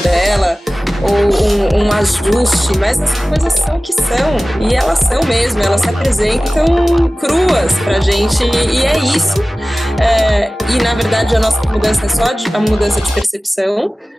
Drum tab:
CC |x---------------|----------------|----------------|----------------|
HH |--x---x---x---o-|--x---x---x---o-|--x---x---x---o-|--x---x---x---o-|
CP |--------x-------|--------x-------|--------x-------|--------x-------|
SD |-r----r-o-or----|-ro---r-o-------|-r----r-o-or----|-ro---r-o-------|
BD |o--o---------o--|o--o------o-----|o--o---------o--|o--o------o-----|

CC |----------------|----------------|----------------|----------------|
HH |--x---x---x---o-|--x---x---x---o-|--x---x---x---o-|--xx--x---x---o-|
CP |--------x-------|--------x-------|--------x-------|--------x-------|
SD |-r----r-o-or----|-ro---r-o-------|-r----r-o-or----|-ro---r-o-------|
BD |o--o---------o--|o--o------o-----|o--o---------o--|o--o------o--o--|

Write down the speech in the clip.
dela, ou um, um, ajuste, mas as coisas são o que são, e elas são mesmo, elas se apresentam cruas para gente, e é isso. É, e, na verdade, a nossa mudança é só a mudança de percepção,